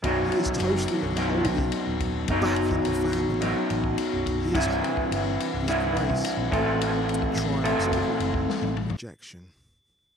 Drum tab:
RD |x-x-x-x-x-x-x-x-|x-x-x-x-x-x-x-x-|x-x-x-x-x-x-x-x-|x-x-x-x-x-x-----|
SD |----------------|----------------|----------------|------------o---|
T1 |----------------|----------------|----------------|-------------o--|
T2 |----------------|----------------|----------------|--------------o-|
FT |----------------|----------------|----------------|---------------o|
BD |o--o-------o--o-|o--o-------o--o-|o--o-------o--o-|---o----o--o----|